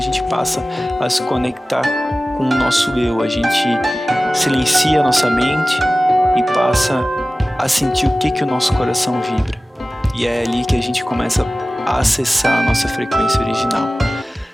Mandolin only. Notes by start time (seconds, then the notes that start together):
1.83 A5
2.51 F5
3.43 G5
3.84 A5
4.08 F#5
4.74 F#5
5.16 F5
5.41 F5
5.81 F#5
6.47 D5
6.73 C5
12.44 G5
13.12 E5
14.00 F5